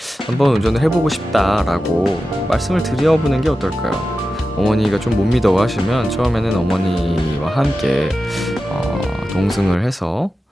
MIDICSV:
0, 0, Header, 1, 7, 480
1, 0, Start_track
1, 0, Key_signature, -2, "major"
1, 0, Tempo, 465477
1, 680, Time_signature, 4, 2, 24, 8
1, 10049, End_track
2, 0, Start_track
2, 0, Title_t, "Alto saxophone"
2, 0, Program_c, 0, 65
2, 7699, Note_on_c, 0, 75, 88
2, 7794, Note_on_c, 0, 74, 91
2, 7810, Note_off_c, 0, 75, 0
2, 8279, Note_on_c, 0, 72, 81
2, 8294, Note_off_c, 0, 74, 0
2, 8376, Note_off_c, 0, 72, 0
2, 8381, Note_on_c, 0, 70, 96
2, 8854, Note_on_c, 0, 74, 95
2, 8870, Note_off_c, 0, 70, 0
2, 9229, Note_on_c, 0, 72, 82
2, 9245, Note_off_c, 0, 74, 0
2, 9333, Note_on_c, 0, 70, 79
2, 9349, Note_off_c, 0, 72, 0
2, 9706, Note_on_c, 0, 69, 79
2, 9721, Note_off_c, 0, 70, 0
2, 9821, Note_on_c, 0, 67, 88
2, 9837, Note_off_c, 0, 69, 0
2, 10049, Note_off_c, 0, 67, 0
2, 10049, End_track
3, 0, Start_track
3, 0, Title_t, "Tine electric piano"
3, 0, Program_c, 1, 4
3, 682, Note_on_c, 1, 46, 61
3, 937, Note_on_c, 1, 67, 76
3, 938, Note_on_c, 1, 62, 77
3, 940, Note_on_c, 1, 70, 70
3, 940, Note_on_c, 1, 77, 83
3, 1060, Note_off_c, 1, 62, 0
3, 1060, Note_off_c, 1, 67, 0
3, 1061, Note_off_c, 1, 70, 0
3, 1061, Note_off_c, 1, 77, 0
3, 1391, Note_off_c, 1, 46, 0
3, 1416, Note_on_c, 1, 62, 73
3, 1416, Note_on_c, 1, 70, 72
3, 1417, Note_on_c, 1, 67, 69
3, 1418, Note_on_c, 1, 77, 80
3, 1540, Note_off_c, 1, 62, 0
3, 1540, Note_off_c, 1, 70, 0
3, 1541, Note_off_c, 1, 67, 0
3, 1541, Note_off_c, 1, 77, 0
3, 1903, Note_on_c, 1, 70, 72
3, 1904, Note_on_c, 1, 67, 70
3, 1905, Note_on_c, 1, 72, 84
3, 1907, Note_on_c, 1, 62, 69
3, 2025, Note_off_c, 1, 67, 0
3, 2025, Note_off_c, 1, 70, 0
3, 2026, Note_off_c, 1, 72, 0
3, 2027, Note_off_c, 1, 62, 0
3, 2382, Note_on_c, 1, 70, 82
3, 2384, Note_on_c, 1, 62, 79
3, 2385, Note_on_c, 1, 67, 73
3, 2389, Note_on_c, 1, 77, 96
3, 2506, Note_off_c, 1, 62, 0
3, 2506, Note_off_c, 1, 70, 0
3, 2507, Note_off_c, 1, 67, 0
3, 2509, Note_off_c, 1, 77, 0
3, 2603, Note_on_c, 1, 43, 68
3, 2869, Note_on_c, 1, 77, 82
3, 2870, Note_on_c, 1, 69, 69
3, 2871, Note_on_c, 1, 58, 81
3, 2871, Note_on_c, 1, 67, 73
3, 2990, Note_off_c, 1, 69, 0
3, 2990, Note_off_c, 1, 77, 0
3, 2991, Note_off_c, 1, 58, 0
3, 2991, Note_off_c, 1, 67, 0
3, 3316, Note_off_c, 1, 43, 0
3, 3352, Note_on_c, 1, 58, 72
3, 3353, Note_on_c, 1, 67, 71
3, 3355, Note_on_c, 1, 77, 84
3, 3359, Note_on_c, 1, 69, 72
3, 3472, Note_off_c, 1, 58, 0
3, 3472, Note_off_c, 1, 67, 0
3, 3474, Note_off_c, 1, 77, 0
3, 3476, Note_off_c, 1, 69, 0
3, 3836, Note_on_c, 1, 81, 60
3, 4040, Note_on_c, 1, 84, 63
3, 4041, Note_off_c, 1, 81, 0
3, 4302, Note_off_c, 1, 84, 0
3, 4309, Note_on_c, 1, 86, 68
3, 4527, Note_on_c, 1, 48, 72
3, 4772, Note_off_c, 1, 86, 0
3, 4791, Note_on_c, 1, 58, 81
3, 4791, Note_on_c, 1, 63, 70
3, 4791, Note_on_c, 1, 65, 72
3, 4792, Note_on_c, 1, 74, 89
3, 4913, Note_off_c, 1, 58, 0
3, 4913, Note_off_c, 1, 63, 0
3, 4913, Note_off_c, 1, 65, 0
3, 4913, Note_off_c, 1, 74, 0
3, 5238, Note_off_c, 1, 48, 0
3, 5269, Note_on_c, 1, 58, 78
3, 5269, Note_on_c, 1, 65, 75
3, 5271, Note_on_c, 1, 63, 74
3, 5274, Note_on_c, 1, 74, 92
3, 5392, Note_off_c, 1, 58, 0
3, 5392, Note_off_c, 1, 65, 0
3, 5393, Note_off_c, 1, 63, 0
3, 5395, Note_off_c, 1, 74, 0
3, 5745, Note_on_c, 1, 63, 67
3, 5746, Note_on_c, 1, 74, 87
3, 5748, Note_on_c, 1, 58, 75
3, 5752, Note_on_c, 1, 65, 70
3, 5870, Note_off_c, 1, 63, 0
3, 5871, Note_off_c, 1, 58, 0
3, 5871, Note_off_c, 1, 74, 0
3, 5874, Note_off_c, 1, 65, 0
3, 6221, Note_on_c, 1, 65, 82
3, 6222, Note_on_c, 1, 58, 82
3, 6222, Note_on_c, 1, 74, 93
3, 6223, Note_on_c, 1, 63, 74
3, 6347, Note_off_c, 1, 65, 0
3, 6348, Note_off_c, 1, 58, 0
3, 6348, Note_off_c, 1, 74, 0
3, 6349, Note_off_c, 1, 63, 0
3, 6695, Note_on_c, 1, 74, 85
3, 6696, Note_on_c, 1, 62, 72
3, 6697, Note_on_c, 1, 58, 81
3, 6702, Note_on_c, 1, 65, 75
3, 6824, Note_off_c, 1, 74, 0
3, 6825, Note_off_c, 1, 58, 0
3, 6825, Note_off_c, 1, 62, 0
3, 6827, Note_off_c, 1, 65, 0
3, 6911, Note_on_c, 1, 77, 63
3, 7175, Note_off_c, 1, 77, 0
3, 7185, Note_on_c, 1, 74, 63
3, 7393, Note_off_c, 1, 74, 0
3, 8366, Note_on_c, 1, 46, 60
3, 8620, Note_on_c, 1, 55, 71
3, 8623, Note_on_c, 1, 62, 60
3, 8624, Note_on_c, 1, 70, 71
3, 8626, Note_on_c, 1, 65, 63
3, 8685, Note_off_c, 1, 55, 0
3, 8686, Note_off_c, 1, 62, 0
3, 8686, Note_off_c, 1, 70, 0
3, 8688, Note_off_c, 1, 65, 0
3, 8733, Note_on_c, 1, 62, 61
3, 8733, Note_on_c, 1, 65, 56
3, 8734, Note_on_c, 1, 55, 58
3, 8734, Note_on_c, 1, 70, 72
3, 8854, Note_off_c, 1, 62, 0
3, 8854, Note_off_c, 1, 65, 0
3, 8854, Note_off_c, 1, 70, 0
3, 8855, Note_off_c, 1, 55, 0
3, 9069, Note_off_c, 1, 46, 0
3, 9105, Note_on_c, 1, 55, 69
3, 9106, Note_on_c, 1, 70, 70
3, 9107, Note_on_c, 1, 65, 61
3, 9110, Note_on_c, 1, 62, 62
3, 9166, Note_off_c, 1, 55, 0
3, 9166, Note_off_c, 1, 70, 0
3, 9167, Note_off_c, 1, 65, 0
3, 9168, Note_off_c, 1, 62, 0
3, 9210, Note_on_c, 1, 70, 66
3, 9211, Note_on_c, 1, 65, 59
3, 9212, Note_on_c, 1, 62, 52
3, 9216, Note_on_c, 1, 55, 65
3, 9331, Note_off_c, 1, 70, 0
3, 9332, Note_off_c, 1, 62, 0
3, 9332, Note_off_c, 1, 65, 0
3, 9334, Note_off_c, 1, 55, 0
3, 9579, Note_on_c, 1, 70, 70
3, 9583, Note_on_c, 1, 55, 67
3, 9583, Note_on_c, 1, 62, 60
3, 9583, Note_on_c, 1, 65, 61
3, 9699, Note_off_c, 1, 70, 0
3, 9701, Note_off_c, 1, 55, 0
3, 9701, Note_off_c, 1, 62, 0
3, 9701, Note_off_c, 1, 65, 0
3, 10049, End_track
4, 0, Start_track
4, 0, Title_t, "String section"
4, 0, Program_c, 2, 48
4, 8354, Note_on_c, 2, 58, 62
4, 8358, Note_on_c, 2, 55, 65
4, 8359, Note_on_c, 2, 62, 55
4, 8360, Note_on_c, 2, 65, 73
4, 10049, Note_off_c, 2, 55, 0
4, 10049, Note_off_c, 2, 58, 0
4, 10049, Note_off_c, 2, 62, 0
4, 10049, Note_off_c, 2, 65, 0
4, 10049, End_track
5, 0, Start_track
5, 0, Title_t, "Tonewheel organ"
5, 0, Program_c, 3, 16
5, 684, Note_on_c, 3, 58, 61
5, 685, Note_on_c, 3, 67, 65
5, 686, Note_on_c, 3, 62, 57
5, 687, Note_on_c, 3, 53, 63
5, 2593, Note_off_c, 3, 62, 0
5, 2593, Note_off_c, 3, 67, 0
5, 2594, Note_off_c, 3, 53, 0
5, 2615, Note_on_c, 3, 69, 74
5, 2616, Note_on_c, 3, 65, 58
5, 2621, Note_on_c, 3, 55, 65
5, 4499, Note_off_c, 3, 58, 0
5, 4519, Note_off_c, 3, 69, 0
5, 4522, Note_off_c, 3, 55, 0
5, 4540, Note_on_c, 3, 62, 58
5, 4542, Note_on_c, 3, 51, 66
5, 4543, Note_on_c, 3, 58, 61
5, 6419, Note_off_c, 3, 65, 0
5, 6435, Note_on_c, 3, 50, 62
5, 6436, Note_on_c, 3, 65, 70
5, 6438, Note_off_c, 3, 62, 0
5, 6438, Note_on_c, 3, 53, 55
5, 6439, Note_off_c, 3, 51, 0
5, 7387, Note_off_c, 3, 58, 0
5, 7392, Note_off_c, 3, 50, 0
5, 7394, Note_off_c, 3, 53, 0
5, 7403, Note_on_c, 3, 60, 56
5, 7404, Note_on_c, 3, 51, 61
5, 7410, Note_on_c, 3, 57, 53
5, 8339, Note_off_c, 3, 65, 0
5, 8354, Note_off_c, 3, 51, 0
5, 8354, Note_off_c, 3, 60, 0
5, 8357, Note_off_c, 3, 57, 0
5, 10049, End_track
6, 0, Start_track
6, 0, Title_t, "Fingered electric bass"
6, 0, Program_c, 4, 33
6, 683, Note_on_c, 4, 34, 75
6, 1092, Note_off_c, 4, 34, 0
6, 1161, Note_on_c, 4, 41, 88
6, 1572, Note_off_c, 4, 41, 0
6, 1645, Note_on_c, 4, 38, 82
6, 2136, Note_on_c, 4, 30, 76
6, 2151, Note_off_c, 4, 38, 0
6, 2542, Note_off_c, 4, 30, 0
6, 2611, Note_on_c, 4, 31, 82
6, 3020, Note_off_c, 4, 31, 0
6, 3094, Note_on_c, 4, 36, 81
6, 3321, Note_off_c, 4, 36, 0
6, 3365, Note_on_c, 4, 34, 93
6, 3544, Note_off_c, 4, 34, 0
6, 3576, Note_on_c, 4, 36, 93
6, 3984, Note_off_c, 4, 36, 0
6, 4051, Note_on_c, 4, 35, 81
6, 4461, Note_off_c, 4, 35, 0
6, 4529, Note_on_c, 4, 36, 82
6, 4940, Note_off_c, 4, 36, 0
6, 5015, Note_on_c, 4, 31, 87
6, 5423, Note_off_c, 4, 31, 0
6, 5492, Note_on_c, 4, 34, 91
6, 5901, Note_off_c, 4, 34, 0
6, 5970, Note_on_c, 4, 28, 83
6, 6380, Note_off_c, 4, 28, 0
6, 6448, Note_on_c, 4, 29, 78
6, 6858, Note_off_c, 4, 29, 0
6, 6927, Note_on_c, 4, 41, 85
6, 7399, Note_off_c, 4, 41, 0
6, 7406, Note_on_c, 4, 29, 91
6, 7590, Note_off_c, 4, 29, 0
6, 7888, Note_on_c, 4, 29, 86
6, 8070, Note_off_c, 4, 29, 0
6, 8362, Note_on_c, 4, 34, 78
6, 8770, Note_off_c, 4, 34, 0
6, 8844, Note_on_c, 4, 33, 87
6, 9250, Note_off_c, 4, 33, 0
6, 9322, Note_on_c, 4, 31, 78
6, 9727, Note_off_c, 4, 31, 0
6, 9799, Note_on_c, 4, 30, 91
6, 10049, Note_off_c, 4, 30, 0
6, 10049, End_track
7, 0, Start_track
7, 0, Title_t, "Drums"
7, 200, Note_on_c, 9, 38, 59
7, 303, Note_off_c, 9, 38, 0
7, 331, Note_on_c, 9, 48, 73
7, 435, Note_off_c, 9, 48, 0
7, 465, Note_on_c, 9, 47, 84
7, 568, Note_off_c, 9, 47, 0
7, 572, Note_on_c, 9, 43, 93
7, 675, Note_off_c, 9, 43, 0
7, 677, Note_on_c, 9, 42, 79
7, 680, Note_on_c, 9, 36, 107
7, 781, Note_off_c, 9, 42, 0
7, 783, Note_off_c, 9, 36, 0
7, 952, Note_on_c, 9, 42, 67
7, 1055, Note_off_c, 9, 42, 0
7, 1151, Note_on_c, 9, 38, 106
7, 1152, Note_on_c, 9, 42, 80
7, 1254, Note_off_c, 9, 38, 0
7, 1255, Note_off_c, 9, 42, 0
7, 1422, Note_on_c, 9, 42, 67
7, 1434, Note_on_c, 9, 36, 78
7, 1525, Note_off_c, 9, 42, 0
7, 1537, Note_off_c, 9, 36, 0
7, 1629, Note_on_c, 9, 42, 76
7, 1646, Note_on_c, 9, 36, 103
7, 1732, Note_off_c, 9, 42, 0
7, 1749, Note_off_c, 9, 36, 0
7, 1908, Note_on_c, 9, 42, 67
7, 2011, Note_off_c, 9, 42, 0
7, 2123, Note_on_c, 9, 38, 97
7, 2131, Note_on_c, 9, 42, 77
7, 2226, Note_off_c, 9, 38, 0
7, 2234, Note_off_c, 9, 42, 0
7, 2396, Note_on_c, 9, 38, 32
7, 2397, Note_on_c, 9, 42, 52
7, 2499, Note_off_c, 9, 38, 0
7, 2500, Note_off_c, 9, 42, 0
7, 2602, Note_on_c, 9, 42, 87
7, 2606, Note_on_c, 9, 36, 106
7, 2705, Note_off_c, 9, 42, 0
7, 2709, Note_off_c, 9, 36, 0
7, 2877, Note_on_c, 9, 42, 67
7, 2980, Note_off_c, 9, 42, 0
7, 3080, Note_on_c, 9, 38, 111
7, 3081, Note_on_c, 9, 42, 75
7, 3183, Note_off_c, 9, 38, 0
7, 3184, Note_off_c, 9, 42, 0
7, 3357, Note_on_c, 9, 42, 63
7, 3363, Note_on_c, 9, 36, 77
7, 3460, Note_off_c, 9, 42, 0
7, 3466, Note_off_c, 9, 36, 0
7, 3562, Note_on_c, 9, 42, 81
7, 3574, Note_on_c, 9, 36, 105
7, 3665, Note_off_c, 9, 42, 0
7, 3677, Note_off_c, 9, 36, 0
7, 3712, Note_on_c, 9, 38, 34
7, 3815, Note_off_c, 9, 38, 0
7, 3836, Note_on_c, 9, 42, 71
7, 3939, Note_off_c, 9, 42, 0
7, 4044, Note_on_c, 9, 38, 100
7, 4052, Note_on_c, 9, 42, 82
7, 4148, Note_off_c, 9, 38, 0
7, 4155, Note_off_c, 9, 42, 0
7, 4315, Note_on_c, 9, 38, 32
7, 4316, Note_on_c, 9, 42, 54
7, 4418, Note_off_c, 9, 38, 0
7, 4419, Note_off_c, 9, 42, 0
7, 4527, Note_on_c, 9, 36, 122
7, 4527, Note_on_c, 9, 42, 81
7, 4631, Note_off_c, 9, 36, 0
7, 4631, Note_off_c, 9, 42, 0
7, 4802, Note_on_c, 9, 42, 60
7, 4905, Note_off_c, 9, 42, 0
7, 5000, Note_on_c, 9, 38, 110
7, 5001, Note_on_c, 9, 42, 78
7, 5104, Note_off_c, 9, 38, 0
7, 5104, Note_off_c, 9, 42, 0
7, 5276, Note_on_c, 9, 42, 61
7, 5280, Note_on_c, 9, 36, 82
7, 5379, Note_off_c, 9, 42, 0
7, 5383, Note_off_c, 9, 36, 0
7, 5479, Note_on_c, 9, 42, 78
7, 5490, Note_on_c, 9, 36, 110
7, 5583, Note_off_c, 9, 42, 0
7, 5593, Note_off_c, 9, 36, 0
7, 5630, Note_on_c, 9, 38, 36
7, 5733, Note_off_c, 9, 38, 0
7, 5753, Note_on_c, 9, 42, 63
7, 5856, Note_off_c, 9, 42, 0
7, 5965, Note_on_c, 9, 38, 101
7, 5973, Note_on_c, 9, 42, 83
7, 6068, Note_off_c, 9, 38, 0
7, 6076, Note_off_c, 9, 42, 0
7, 6231, Note_on_c, 9, 42, 56
7, 6334, Note_off_c, 9, 42, 0
7, 6442, Note_on_c, 9, 36, 112
7, 6442, Note_on_c, 9, 42, 87
7, 6545, Note_off_c, 9, 36, 0
7, 6545, Note_off_c, 9, 42, 0
7, 6713, Note_on_c, 9, 42, 66
7, 6816, Note_off_c, 9, 42, 0
7, 6911, Note_on_c, 9, 38, 120
7, 6912, Note_on_c, 9, 42, 71
7, 7014, Note_off_c, 9, 38, 0
7, 7015, Note_off_c, 9, 42, 0
7, 7187, Note_on_c, 9, 42, 65
7, 7194, Note_on_c, 9, 36, 78
7, 7290, Note_off_c, 9, 42, 0
7, 7297, Note_off_c, 9, 36, 0
7, 7400, Note_on_c, 9, 38, 94
7, 7400, Note_on_c, 9, 49, 71
7, 7402, Note_on_c, 9, 36, 94
7, 7503, Note_off_c, 9, 38, 0
7, 7503, Note_off_c, 9, 49, 0
7, 7505, Note_off_c, 9, 36, 0
7, 7882, Note_on_c, 9, 36, 98
7, 7882, Note_on_c, 9, 38, 91
7, 7882, Note_on_c, 9, 49, 80
7, 7985, Note_off_c, 9, 36, 0
7, 7985, Note_off_c, 9, 38, 0
7, 7985, Note_off_c, 9, 49, 0
7, 8357, Note_on_c, 9, 42, 74
7, 8360, Note_on_c, 9, 36, 113
7, 8460, Note_off_c, 9, 42, 0
7, 8463, Note_off_c, 9, 36, 0
7, 8633, Note_on_c, 9, 42, 62
7, 8736, Note_off_c, 9, 42, 0
7, 8833, Note_on_c, 9, 38, 113
7, 8834, Note_on_c, 9, 42, 74
7, 8936, Note_off_c, 9, 38, 0
7, 8937, Note_off_c, 9, 42, 0
7, 9103, Note_on_c, 9, 42, 67
7, 9112, Note_on_c, 9, 36, 77
7, 9206, Note_off_c, 9, 42, 0
7, 9215, Note_off_c, 9, 36, 0
7, 9307, Note_on_c, 9, 42, 78
7, 9322, Note_on_c, 9, 36, 100
7, 9410, Note_off_c, 9, 42, 0
7, 9425, Note_off_c, 9, 36, 0
7, 9582, Note_on_c, 9, 42, 68
7, 9685, Note_off_c, 9, 42, 0
7, 9797, Note_on_c, 9, 38, 98
7, 9804, Note_on_c, 9, 42, 83
7, 9900, Note_off_c, 9, 38, 0
7, 9907, Note_off_c, 9, 42, 0
7, 10049, End_track
0, 0, End_of_file